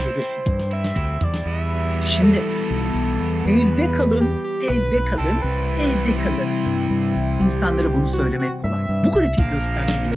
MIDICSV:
0, 0, Header, 1, 6, 480
1, 0, Start_track
1, 0, Tempo, 495868
1, 1410, Time_signature, 4, 2, 24, 8
1, 9822, End_track
2, 0, Start_track
2, 0, Title_t, "Analog synth lead"
2, 0, Program_c, 0, 81
2, 0, Note_on_c, 0, 72, 89
2, 696, Note_off_c, 0, 72, 0
2, 706, Note_on_c, 0, 76, 93
2, 1193, Note_on_c, 0, 74, 88
2, 1208, Note_off_c, 0, 76, 0
2, 1419, Note_off_c, 0, 74, 0
2, 1425, Note_on_c, 0, 76, 103
2, 2146, Note_on_c, 0, 69, 89
2, 2161, Note_off_c, 0, 76, 0
2, 3340, Note_on_c, 0, 71, 106
2, 3355, Note_off_c, 0, 69, 0
2, 4059, Note_off_c, 0, 71, 0
2, 4071, Note_on_c, 0, 67, 81
2, 4288, Note_off_c, 0, 67, 0
2, 4300, Note_on_c, 0, 67, 89
2, 4522, Note_off_c, 0, 67, 0
2, 4532, Note_on_c, 0, 71, 91
2, 4981, Note_off_c, 0, 71, 0
2, 5013, Note_on_c, 0, 69, 83
2, 5238, Note_off_c, 0, 69, 0
2, 5247, Note_on_c, 0, 71, 106
2, 5934, Note_off_c, 0, 71, 0
2, 5980, Note_on_c, 0, 64, 99
2, 7171, Note_on_c, 0, 67, 105
2, 7185, Note_off_c, 0, 64, 0
2, 7867, Note_off_c, 0, 67, 0
2, 7872, Note_on_c, 0, 66, 88
2, 8105, Note_off_c, 0, 66, 0
2, 8124, Note_on_c, 0, 66, 90
2, 8234, Note_off_c, 0, 66, 0
2, 8362, Note_on_c, 0, 76, 95
2, 8811, Note_off_c, 0, 76, 0
2, 8836, Note_on_c, 0, 76, 94
2, 9065, Note_off_c, 0, 76, 0
2, 9088, Note_on_c, 0, 77, 111
2, 9766, Note_off_c, 0, 77, 0
2, 9792, Note_on_c, 0, 70, 98
2, 9822, Note_off_c, 0, 70, 0
2, 9822, End_track
3, 0, Start_track
3, 0, Title_t, "Distorted electric guitar"
3, 0, Program_c, 1, 30
3, 209, Note_on_c, 1, 60, 57
3, 684, Note_on_c, 1, 64, 71
3, 696, Note_off_c, 1, 60, 0
3, 708, Note_on_c, 1, 60, 56
3, 908, Note_off_c, 1, 60, 0
3, 920, Note_off_c, 1, 64, 0
3, 1422, Note_on_c, 1, 64, 71
3, 5014, Note_off_c, 1, 64, 0
3, 9073, Note_on_c, 1, 53, 67
3, 9097, Note_on_c, 1, 62, 74
3, 9822, Note_off_c, 1, 53, 0
3, 9822, Note_off_c, 1, 62, 0
3, 9822, End_track
4, 0, Start_track
4, 0, Title_t, "Clean electric guitar"
4, 0, Program_c, 2, 27
4, 0, Note_on_c, 2, 55, 74
4, 0, Note_on_c, 2, 60, 70
4, 0, Note_on_c, 2, 64, 75
4, 0, Note_on_c, 2, 69, 74
4, 193, Note_off_c, 2, 69, 0
4, 201, Note_off_c, 2, 64, 0
4, 205, Note_on_c, 2, 69, 67
4, 207, Note_off_c, 2, 60, 0
4, 212, Note_on_c, 2, 64, 67
4, 216, Note_off_c, 2, 55, 0
4, 227, Note_on_c, 2, 55, 56
4, 930, Note_off_c, 2, 55, 0
4, 932, Note_on_c, 2, 48, 91
4, 934, Note_on_c, 2, 52, 81
4, 940, Note_off_c, 2, 64, 0
4, 940, Note_off_c, 2, 69, 0
4, 942, Note_on_c, 2, 55, 90
4, 944, Note_on_c, 2, 60, 84
4, 951, Note_on_c, 2, 69, 96
4, 952, Note_on_c, 2, 64, 96
4, 1154, Note_off_c, 2, 69, 0
4, 1162, Note_off_c, 2, 64, 0
4, 1165, Note_on_c, 2, 69, 72
4, 1170, Note_off_c, 2, 60, 0
4, 1172, Note_off_c, 2, 55, 0
4, 1173, Note_on_c, 2, 64, 66
4, 1387, Note_off_c, 2, 52, 0
4, 1394, Note_off_c, 2, 69, 0
4, 1398, Note_off_c, 2, 48, 0
4, 1398, Note_off_c, 2, 64, 0
4, 1399, Note_on_c, 2, 52, 66
4, 1406, Note_on_c, 2, 55, 71
4, 1423, Note_on_c, 2, 59, 68
4, 1426, Note_on_c, 2, 66, 73
4, 4994, Note_off_c, 2, 52, 0
4, 4995, Note_off_c, 2, 55, 0
4, 4999, Note_on_c, 2, 48, 72
4, 5006, Note_on_c, 2, 52, 74
4, 5007, Note_on_c, 2, 55, 73
4, 5011, Note_off_c, 2, 59, 0
4, 5015, Note_on_c, 2, 60, 73
4, 5021, Note_off_c, 2, 66, 0
4, 5021, Note_on_c, 2, 71, 80
4, 5024, Note_on_c, 2, 64, 76
4, 8841, Note_off_c, 2, 48, 0
4, 8844, Note_off_c, 2, 52, 0
4, 8845, Note_off_c, 2, 55, 0
4, 8849, Note_off_c, 2, 60, 0
4, 8852, Note_off_c, 2, 71, 0
4, 8854, Note_off_c, 2, 64, 0
4, 9078, Note_on_c, 2, 46, 68
4, 9090, Note_on_c, 2, 50, 70
4, 9094, Note_on_c, 2, 58, 82
4, 9099, Note_on_c, 2, 60, 77
4, 9103, Note_on_c, 2, 65, 72
4, 9822, Note_off_c, 2, 46, 0
4, 9822, Note_off_c, 2, 50, 0
4, 9822, Note_off_c, 2, 58, 0
4, 9822, Note_off_c, 2, 60, 0
4, 9822, Note_off_c, 2, 65, 0
4, 9822, End_track
5, 0, Start_track
5, 0, Title_t, "Fingered electric bass"
5, 0, Program_c, 3, 33
5, 452, Note_on_c, 3, 43, 85
5, 881, Note_off_c, 3, 43, 0
5, 930, Note_on_c, 3, 38, 82
5, 1146, Note_off_c, 3, 38, 0
5, 1176, Note_on_c, 3, 40, 78
5, 1390, Note_off_c, 3, 40, 0
5, 1409, Note_on_c, 3, 40, 97
5, 2273, Note_off_c, 3, 40, 0
5, 2617, Note_on_c, 3, 35, 95
5, 2831, Note_off_c, 3, 35, 0
5, 2848, Note_on_c, 3, 35, 94
5, 3066, Note_off_c, 3, 35, 0
5, 3096, Note_on_c, 3, 40, 79
5, 3311, Note_off_c, 3, 40, 0
5, 3343, Note_on_c, 3, 40, 97
5, 4202, Note_off_c, 3, 40, 0
5, 4547, Note_on_c, 3, 35, 86
5, 4758, Note_off_c, 3, 35, 0
5, 4783, Note_on_c, 3, 35, 99
5, 4996, Note_off_c, 3, 35, 0
5, 5030, Note_on_c, 3, 36, 79
5, 5239, Note_off_c, 3, 36, 0
5, 5266, Note_on_c, 3, 36, 106
5, 6122, Note_off_c, 3, 36, 0
5, 6447, Note_on_c, 3, 43, 85
5, 6667, Note_off_c, 3, 43, 0
5, 6681, Note_on_c, 3, 43, 105
5, 6903, Note_off_c, 3, 43, 0
5, 6926, Note_on_c, 3, 36, 82
5, 7145, Note_off_c, 3, 36, 0
5, 7169, Note_on_c, 3, 36, 99
5, 8030, Note_off_c, 3, 36, 0
5, 8364, Note_on_c, 3, 43, 91
5, 8582, Note_off_c, 3, 43, 0
5, 8605, Note_on_c, 3, 43, 101
5, 8822, Note_off_c, 3, 43, 0
5, 8846, Note_on_c, 3, 36, 85
5, 9062, Note_off_c, 3, 36, 0
5, 9086, Note_on_c, 3, 34, 107
5, 9822, Note_off_c, 3, 34, 0
5, 9822, End_track
6, 0, Start_track
6, 0, Title_t, "Drums"
6, 209, Note_on_c, 9, 46, 54
6, 306, Note_off_c, 9, 46, 0
6, 445, Note_on_c, 9, 46, 67
6, 445, Note_on_c, 9, 48, 54
6, 451, Note_on_c, 9, 36, 104
6, 542, Note_off_c, 9, 46, 0
6, 542, Note_off_c, 9, 48, 0
6, 548, Note_off_c, 9, 36, 0
6, 575, Note_on_c, 9, 38, 53
6, 672, Note_off_c, 9, 38, 0
6, 688, Note_on_c, 9, 46, 47
6, 785, Note_off_c, 9, 46, 0
6, 817, Note_on_c, 9, 38, 63
6, 914, Note_off_c, 9, 38, 0
6, 926, Note_on_c, 9, 46, 65
6, 929, Note_on_c, 9, 36, 75
6, 1023, Note_off_c, 9, 46, 0
6, 1026, Note_off_c, 9, 36, 0
6, 1171, Note_on_c, 9, 43, 84
6, 1171, Note_on_c, 9, 46, 46
6, 1267, Note_off_c, 9, 43, 0
6, 1267, Note_off_c, 9, 46, 0
6, 1294, Note_on_c, 9, 38, 72
6, 1391, Note_off_c, 9, 38, 0
6, 9078, Note_on_c, 9, 42, 86
6, 9083, Note_on_c, 9, 36, 110
6, 9175, Note_off_c, 9, 42, 0
6, 9180, Note_off_c, 9, 36, 0
6, 9331, Note_on_c, 9, 42, 58
6, 9428, Note_off_c, 9, 42, 0
6, 9561, Note_on_c, 9, 42, 73
6, 9567, Note_on_c, 9, 38, 103
6, 9658, Note_off_c, 9, 42, 0
6, 9664, Note_off_c, 9, 38, 0
6, 9822, End_track
0, 0, End_of_file